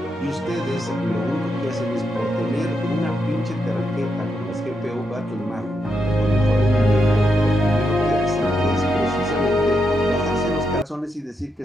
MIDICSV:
0, 0, Header, 1, 11, 480
1, 0, Start_track
1, 0, Key_signature, -5, "minor"
1, 0, Tempo, 852273
1, 257, Time_signature, 3, 2, 24, 8
1, 1218, Tempo, 923077
1, 3138, Tempo, 862069
1, 4098, Tempo, 842697
1, 5944, End_track
2, 0, Start_track
2, 0, Title_t, "Cor anglais"
2, 0, Program_c, 0, 69
2, 3139, Note_on_c, 0, 75, 52
2, 5944, Note_off_c, 0, 75, 0
2, 5944, End_track
3, 0, Start_track
3, 0, Title_t, "Violin section"
3, 0, Program_c, 1, 48
3, 3138, Note_on_c, 1, 72, 60
3, 3366, Note_off_c, 1, 72, 0
3, 3379, Note_on_c, 1, 75, 54
3, 3624, Note_off_c, 1, 75, 0
3, 3624, Note_on_c, 1, 77, 59
3, 3859, Note_off_c, 1, 77, 0
3, 3861, Note_on_c, 1, 75, 59
3, 4097, Note_on_c, 1, 72, 59
3, 4098, Note_off_c, 1, 75, 0
3, 4334, Note_on_c, 1, 73, 56
3, 4338, Note_off_c, 1, 72, 0
3, 4573, Note_on_c, 1, 75, 63
3, 4580, Note_off_c, 1, 73, 0
3, 4816, Note_off_c, 1, 75, 0
3, 4819, Note_on_c, 1, 77, 59
3, 5063, Note_on_c, 1, 75, 68
3, 5064, Note_off_c, 1, 77, 0
3, 5944, Note_off_c, 1, 75, 0
3, 5944, End_track
4, 0, Start_track
4, 0, Title_t, "Violin section"
4, 0, Program_c, 2, 48
4, 0, Note_on_c, 2, 63, 56
4, 0, Note_on_c, 2, 70, 56
4, 234, Note_off_c, 2, 63, 0
4, 236, Note_off_c, 2, 70, 0
4, 262, Note_on_c, 2, 61, 52
4, 264, Note_on_c, 2, 72, 54
4, 3012, Note_off_c, 2, 61, 0
4, 3033, Note_off_c, 2, 72, 0
4, 3141, Note_on_c, 2, 75, 58
4, 3141, Note_on_c, 2, 80, 54
4, 4561, Note_off_c, 2, 80, 0
4, 4588, Note_on_c, 2, 82, 60
4, 5944, Note_off_c, 2, 75, 0
4, 5944, Note_off_c, 2, 82, 0
4, 5944, End_track
5, 0, Start_track
5, 0, Title_t, "Clarinet"
5, 0, Program_c, 3, 71
5, 3133, Note_on_c, 3, 72, 55
5, 4582, Note_on_c, 3, 70, 60
5, 4590, Note_off_c, 3, 72, 0
5, 5944, Note_off_c, 3, 70, 0
5, 5944, End_track
6, 0, Start_track
6, 0, Title_t, "French horn section"
6, 0, Program_c, 4, 60
6, 3376, Note_on_c, 4, 60, 71
6, 3839, Note_off_c, 4, 60, 0
6, 3862, Note_on_c, 4, 63, 77
6, 4098, Note_off_c, 4, 63, 0
6, 4104, Note_on_c, 4, 65, 76
6, 4580, Note_on_c, 4, 66, 85
6, 4585, Note_off_c, 4, 65, 0
6, 5056, Note_off_c, 4, 66, 0
6, 5067, Note_on_c, 4, 68, 85
6, 5542, Note_on_c, 4, 66, 87
6, 5543, Note_off_c, 4, 68, 0
6, 5900, Note_off_c, 4, 66, 0
6, 5904, Note_on_c, 4, 63, 76
6, 5944, Note_off_c, 4, 63, 0
6, 5944, End_track
7, 0, Start_track
7, 0, Title_t, "Grand piano"
7, 0, Program_c, 5, 0
7, 0, Control_c, 5, 64, 127
7, 0, Note_on_c, 5, 42, 54
7, 0, Note_on_c, 5, 54, 36
7, 0, Note_on_c, 5, 58, 42
7, 0, Note_on_c, 5, 63, 33
7, 0, Note_on_c, 5, 70, 41
7, 0, Note_on_c, 5, 75, 62
7, 0, Note_on_c, 5, 78, 62
7, 0, Note_on_c, 5, 82, 63
7, 18, Note_off_c, 5, 58, 0
7, 18, Note_on_c, 5, 58, 40
7, 89, Note_off_c, 5, 54, 0
7, 138, Note_off_c, 5, 63, 0
7, 138, Note_on_c, 5, 63, 35
7, 209, Note_off_c, 5, 58, 0
7, 232, Note_off_c, 5, 82, 0
7, 233, Note_off_c, 5, 42, 0
7, 255, Note_on_c, 5, 46, 47
7, 257, Note_off_c, 5, 63, 0
7, 267, Control_c, 5, 64, 0
7, 269, Note_off_c, 5, 75, 0
7, 269, Note_off_c, 5, 78, 0
7, 270, Note_off_c, 5, 70, 0
7, 363, Control_c, 5, 64, 127
7, 374, Note_on_c, 5, 53, 36
7, 487, Note_on_c, 5, 70, 58
7, 501, Note_on_c, 5, 61, 36
7, 567, Note_off_c, 5, 53, 0
7, 618, Note_on_c, 5, 65, 38
7, 690, Note_off_c, 5, 61, 0
7, 730, Note_off_c, 5, 70, 0
7, 739, Note_on_c, 5, 70, 37
7, 808, Note_off_c, 5, 65, 0
7, 861, Note_on_c, 5, 53, 30
7, 928, Note_off_c, 5, 70, 0
7, 968, Note_on_c, 5, 73, 57
7, 977, Note_on_c, 5, 61, 37
7, 1050, Note_off_c, 5, 53, 0
7, 1103, Note_on_c, 5, 65, 30
7, 1170, Note_off_c, 5, 61, 0
7, 1197, Note_off_c, 5, 73, 0
7, 1213, Note_on_c, 5, 72, 57
7, 1219, Note_on_c, 5, 70, 33
7, 1290, Note_off_c, 5, 65, 0
7, 1333, Note_on_c, 5, 53, 31
7, 1404, Note_off_c, 5, 70, 0
7, 1451, Note_on_c, 5, 61, 32
7, 1522, Note_off_c, 5, 53, 0
7, 1566, Note_on_c, 5, 65, 28
7, 1644, Note_off_c, 5, 61, 0
7, 1670, Note_off_c, 5, 72, 0
7, 1671, Note_off_c, 5, 46, 0
7, 1691, Note_off_c, 5, 65, 0
7, 1692, Note_on_c, 5, 46, 38
7, 1694, Note_on_c, 5, 70, 42
7, 1704, Control_c, 5, 64, 0
7, 1801, Control_c, 5, 64, 127
7, 1817, Note_on_c, 5, 53, 27
7, 1936, Note_on_c, 5, 61, 28
7, 2014, Note_off_c, 5, 53, 0
7, 2060, Note_on_c, 5, 65, 28
7, 2134, Note_off_c, 5, 61, 0
7, 2176, Note_off_c, 5, 70, 0
7, 2184, Note_on_c, 5, 70, 30
7, 2256, Note_off_c, 5, 65, 0
7, 2306, Note_on_c, 5, 53, 23
7, 2376, Note_off_c, 5, 70, 0
7, 2420, Note_on_c, 5, 61, 32
7, 2496, Note_off_c, 5, 53, 0
7, 2538, Note_on_c, 5, 65, 25
7, 2612, Note_off_c, 5, 61, 0
7, 2659, Note_on_c, 5, 70, 26
7, 2731, Note_off_c, 5, 65, 0
7, 2774, Note_on_c, 5, 53, 27
7, 2852, Note_off_c, 5, 70, 0
7, 2898, Note_on_c, 5, 61, 27
7, 2971, Note_off_c, 5, 53, 0
7, 3019, Note_on_c, 5, 65, 25
7, 3091, Note_off_c, 5, 61, 0
7, 3118, Note_off_c, 5, 46, 0
7, 3134, Note_on_c, 5, 44, 53
7, 3137, Note_off_c, 5, 65, 0
7, 3151, Control_c, 5, 64, 0
7, 3232, Control_c, 5, 64, 127
7, 3257, Note_on_c, 5, 68, 38
7, 3385, Note_on_c, 5, 75, 41
7, 3454, Note_off_c, 5, 68, 0
7, 3507, Note_on_c, 5, 68, 40
7, 3578, Note_off_c, 5, 75, 0
7, 3626, Note_on_c, 5, 75, 43
7, 3699, Note_off_c, 5, 68, 0
7, 3747, Note_on_c, 5, 68, 39
7, 3817, Note_off_c, 5, 75, 0
7, 3868, Note_on_c, 5, 75, 46
7, 3936, Note_off_c, 5, 68, 0
7, 3982, Note_on_c, 5, 68, 37
7, 4054, Note_off_c, 5, 75, 0
7, 4101, Note_on_c, 5, 63, 42
7, 4171, Note_off_c, 5, 68, 0
7, 4220, Note_on_c, 5, 75, 44
7, 4292, Note_off_c, 5, 63, 0
7, 4338, Note_on_c, 5, 68, 48
7, 4413, Note_off_c, 5, 75, 0
7, 4459, Note_on_c, 5, 75, 40
7, 4533, Note_off_c, 5, 68, 0
7, 4558, Note_off_c, 5, 44, 0
7, 4578, Note_on_c, 5, 42, 58
7, 4582, Note_off_c, 5, 75, 0
7, 4593, Control_c, 5, 64, 0
7, 4688, Control_c, 5, 64, 127
7, 4702, Note_on_c, 5, 70, 39
7, 4826, Note_on_c, 5, 75, 42
7, 4898, Note_off_c, 5, 70, 0
7, 4953, Note_on_c, 5, 70, 42
7, 5019, Note_off_c, 5, 75, 0
7, 5069, Note_on_c, 5, 75, 48
7, 5142, Note_off_c, 5, 70, 0
7, 5186, Note_on_c, 5, 70, 39
7, 5259, Note_off_c, 5, 75, 0
7, 5302, Note_on_c, 5, 75, 50
7, 5377, Note_off_c, 5, 70, 0
7, 5421, Note_on_c, 5, 70, 39
7, 5494, Note_off_c, 5, 75, 0
7, 5544, Note_on_c, 5, 63, 43
7, 5613, Note_off_c, 5, 70, 0
7, 5663, Note_on_c, 5, 75, 41
7, 5734, Note_off_c, 5, 63, 0
7, 5787, Note_on_c, 5, 70, 49
7, 5853, Note_off_c, 5, 75, 0
7, 5901, Note_on_c, 5, 75, 46
7, 5944, Note_off_c, 5, 42, 0
7, 5944, Note_off_c, 5, 70, 0
7, 5944, Note_off_c, 5, 75, 0
7, 5944, End_track
8, 0, Start_track
8, 0, Title_t, "Viola section"
8, 0, Program_c, 6, 48
8, 21, Note_on_c, 6, 70, 57
8, 258, Note_off_c, 6, 70, 0
8, 258, Note_on_c, 6, 72, 58
8, 497, Note_off_c, 6, 72, 0
8, 499, Note_on_c, 6, 61, 60
8, 1219, Note_off_c, 6, 61, 0
8, 1219, Note_on_c, 6, 70, 46
8, 1447, Note_off_c, 6, 70, 0
8, 1454, Note_on_c, 6, 72, 45
8, 1694, Note_on_c, 6, 61, 45
8, 1695, Note_off_c, 6, 72, 0
8, 2903, Note_off_c, 6, 61, 0
8, 3136, Note_on_c, 6, 63, 54
8, 3137, Note_on_c, 6, 48, 56
8, 4559, Note_off_c, 6, 48, 0
8, 4580, Note_on_c, 6, 58, 58
8, 5944, Note_off_c, 6, 58, 0
8, 5944, Note_off_c, 6, 63, 0
8, 5944, End_track
9, 0, Start_track
9, 0, Title_t, "Harp"
9, 0, Program_c, 7, 46
9, 0, Note_on_c, 7, 42, 48
9, 0, Note_on_c, 7, 58, 40
9, 0, Note_on_c, 7, 63, 34
9, 0, Note_on_c, 7, 70, 48
9, 16, Note_on_c, 7, 54, 41
9, 130, Note_off_c, 7, 58, 0
9, 137, Note_on_c, 7, 58, 40
9, 254, Note_on_c, 7, 46, 43
9, 275, Note_off_c, 7, 54, 0
9, 276, Note_off_c, 7, 42, 0
9, 277, Note_off_c, 7, 63, 0
9, 376, Note_on_c, 7, 53, 40
9, 490, Note_off_c, 7, 58, 0
9, 497, Note_on_c, 7, 58, 38
9, 621, Note_on_c, 7, 61, 39
9, 847, Note_off_c, 7, 70, 0
9, 854, Note_on_c, 7, 70, 37
9, 1085, Note_off_c, 7, 70, 0
9, 1092, Note_on_c, 7, 70, 36
9, 1323, Note_off_c, 7, 61, 0
9, 1329, Note_on_c, 7, 61, 32
9, 1442, Note_off_c, 7, 53, 0
9, 1449, Note_on_c, 7, 53, 32
9, 1558, Note_off_c, 7, 58, 0
9, 1564, Note_on_c, 7, 58, 31
9, 1680, Note_off_c, 7, 46, 0
9, 1687, Note_on_c, 7, 46, 36
9, 1801, Note_off_c, 7, 53, 0
9, 1807, Note_on_c, 7, 53, 29
9, 1923, Note_off_c, 7, 58, 0
9, 1930, Note_on_c, 7, 58, 29
9, 2048, Note_off_c, 7, 61, 0
9, 2054, Note_on_c, 7, 61, 31
9, 2292, Note_off_c, 7, 70, 0
9, 2298, Note_on_c, 7, 70, 29
9, 2529, Note_off_c, 7, 70, 0
9, 2535, Note_on_c, 7, 70, 31
9, 2770, Note_off_c, 7, 61, 0
9, 2777, Note_on_c, 7, 61, 28
9, 2890, Note_off_c, 7, 53, 0
9, 2897, Note_on_c, 7, 53, 28
9, 3011, Note_off_c, 7, 58, 0
9, 3017, Note_on_c, 7, 58, 26
9, 3136, Note_on_c, 7, 44, 51
9, 3154, Note_off_c, 7, 70, 0
9, 3155, Note_off_c, 7, 46, 0
9, 3156, Note_off_c, 7, 53, 0
9, 3156, Note_off_c, 7, 58, 0
9, 3156, Note_off_c, 7, 61, 0
9, 3259, Note_on_c, 7, 51, 44
9, 3382, Note_on_c, 7, 48, 43
9, 3503, Note_on_c, 7, 63, 45
9, 3620, Note_on_c, 7, 68, 43
9, 3734, Note_off_c, 7, 63, 0
9, 3740, Note_on_c, 7, 63, 45
9, 3857, Note_on_c, 7, 75, 51
9, 3976, Note_on_c, 7, 84, 44
9, 4087, Note_off_c, 7, 75, 0
9, 4094, Note_on_c, 7, 75, 54
9, 4330, Note_off_c, 7, 63, 0
9, 4336, Note_on_c, 7, 63, 49
9, 4459, Note_on_c, 7, 60, 44
9, 4576, Note_on_c, 7, 42, 55
9, 4599, Note_off_c, 7, 68, 0
9, 4599, Note_off_c, 7, 84, 0
9, 4601, Note_off_c, 7, 44, 0
9, 4601, Note_off_c, 7, 48, 0
9, 4601, Note_off_c, 7, 51, 0
9, 4601, Note_off_c, 7, 60, 0
9, 4701, Note_on_c, 7, 54, 48
9, 4821, Note_on_c, 7, 58, 44
9, 4936, Note_off_c, 7, 63, 0
9, 4943, Note_on_c, 7, 63, 46
9, 5055, Note_off_c, 7, 75, 0
9, 5062, Note_on_c, 7, 75, 42
9, 5181, Note_on_c, 7, 70, 46
9, 5294, Note_off_c, 7, 75, 0
9, 5301, Note_on_c, 7, 75, 51
9, 5419, Note_on_c, 7, 87, 49
9, 5534, Note_off_c, 7, 75, 0
9, 5541, Note_on_c, 7, 75, 55
9, 5648, Note_off_c, 7, 70, 0
9, 5655, Note_on_c, 7, 70, 49
9, 5772, Note_off_c, 7, 75, 0
9, 5779, Note_on_c, 7, 75, 48
9, 5886, Note_off_c, 7, 63, 0
9, 5893, Note_on_c, 7, 63, 47
9, 5944, Note_off_c, 7, 42, 0
9, 5944, Note_off_c, 7, 54, 0
9, 5944, Note_off_c, 7, 58, 0
9, 5944, Note_off_c, 7, 63, 0
9, 5944, Note_off_c, 7, 70, 0
9, 5944, Note_off_c, 7, 75, 0
9, 5944, Note_off_c, 7, 87, 0
9, 5944, End_track
10, 0, Start_track
10, 0, Title_t, "Cello section"
10, 0, Program_c, 8, 48
10, 0, Note_on_c, 8, 42, 58
10, 256, Note_off_c, 8, 42, 0
10, 259, Note_on_c, 8, 46, 57
10, 3010, Note_off_c, 8, 46, 0
10, 3141, Note_on_c, 8, 44, 56
10, 4561, Note_off_c, 8, 44, 0
10, 4580, Note_on_c, 8, 42, 64
10, 5944, Note_off_c, 8, 42, 0
10, 5944, End_track
11, 0, Start_track
11, 0, Title_t, "Double bass section"
11, 0, Program_c, 10, 48
11, 3137, Note_on_c, 10, 32, 61
11, 4559, Note_off_c, 10, 32, 0
11, 4576, Note_on_c, 10, 30, 61
11, 5944, Note_off_c, 10, 30, 0
11, 5944, End_track
0, 0, End_of_file